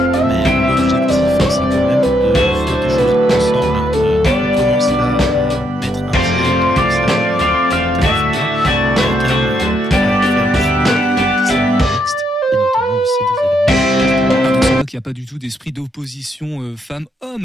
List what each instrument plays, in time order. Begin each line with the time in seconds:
Already playing: picked electric bass F1, clean electric guitar F2 C3 F3 A3 C4 F4, harmonium F3 A3 C4 A4, analog synth lead F5
0.13 analog synth lead E5, closed hi-hat
0.29 picked electric bass D1
0.45 picked electric bass C2, clean electric guitar C3 G3 C4 E4 G4 C5, harmonium E3 D4 G4, kick, closed hi-hat
0.77 picked electric bass E1, closed hi-hat
1.08 picked electric bass E1, analog synth lead D5, closed hi-hat
1.40 analog synth lead D5, kick, snare, closed hi-hat
1.57 picked electric bass E1
1.72 closed hi-hat
2.03 picked electric bass C2, analog synth lead B4, closed hi-hat
2.34 picked electric bass D1, clean electric guitar D2 A2 D3 A3 F#4, harmonium F#3 A3 A4, analog synth lead C5, kick, closed hi-hat
2.67 closed hi-hat
2.84 picked electric bass C2
2.98 analog synth lead B4, closed hi-hat
3.29 picked electric bass D1, snare, closed hi-hat
3.62 picked electric bass D1, closed hi-hat
3.93 analog synth lead A4, closed hi-hat
4.09 picked electric bass D1
4.25 picked electric bass G1, clean electric guitar G2 D3 G3 B3 D4 G4, harmonium G3 B3 D4 B4, analog synth lead D5, kick, closed hi-hat
4.56 picked electric bass B1, closed hi-hat
4.88 picked electric bass B1, closed hi-hat
5.19 kick, snare, closed hi-hat
5.35 picked electric bass B1
5.50 closed hi-hat
5.82 picked electric bass G1, closed hi-hat
6.13 picked electric bass F1, clean electric guitar F2 C3 F3 A3 C4 F4, harmonium F4 C5 D5 A5, analog synth lead C5, kick, crash
6.45 clean electric guitar F3 A3 C4 F4, closed hi-hat
6.76 picked electric bass C2, clean electric guitar F3 A3 C4 F4, analog synth lead D5, kick, closed hi-hat
7.08 clean electric guitar F3 A3 C4 F4, snare, closed hi-hat
7.39 picked electric bass D1, clean electric guitar F3 A3 C4 F4, closed hi-hat
7.70 picked electric bass E1, clean electric guitar F3 A3 C4 F4, analog synth lead F5, closed hi-hat
8.01 picked electric bass D1, clean electric guitar D2 A2 D3 A3 F#4, harmonium F#4 A4, analog synth lead E5, kick, closed hi-hat
8.33 clean electric guitar D3 A3 F#4, closed hi-hat
8.65 picked electric bass C2, clean electric guitar A2 D3 A3 F#4, analog synth lead D5, kick, closed hi-hat
8.96 clean electric guitar D3 A3 F#4, analog synth lead C5, snare, closed hi-hat
9.28 clean electric guitar A2 D3 A3 F#4, closed hi-hat
9.60 picked electric bass D1, clean electric guitar D3 A3 F#4, closed hi-hat
9.91 picked electric bass G1, clean electric guitar G2 D3 G3 B3 D4 G4, harmonium G4 D5 F#5 B5, analog synth lead D5, kick, closed hi-hat
10.22 clean electric guitar G3 B3 D4 G4, closed hi-hat
10.54 picked electric bass D2, clean electric guitar G3 B3 D4 G4, analog synth lead E5, kick, closed hi-hat
10.85 clean electric guitar G3 B3 D4 G4, analog synth lead F#5, snare, closed hi-hat
11.17 picked electric bass F#1, clean electric guitar G3 B3 D4 G4, analog synth lead F#5, closed hi-hat
11.48 picked electric bass G1, clean electric guitar G3 B3 D4 G4, analog synth lead E5, closed hi-hat
11.80 analog synth lead D5, kick, crash
12.42 analog synth lead C5
12.74 analog synth lead B4
13.37 analog synth lead D5
13.68 picked electric bass C2, clean electric guitar C3 G3 C4 E4 G4 C5, harmonium C4 G4 E5 G5, analog synth lead E5, kick, crash
13.99 picked electric bass G1, clean electric guitar C4 E4 G4 C5, ride
14.30 picked electric bass C3, clean electric guitar C4 E4 G4 C5, analog synth lead C5, ride
14.61 picked electric bass G1, clean electric guitar C4 E4 G4 C5, analog synth lead C5, kick, snare, ride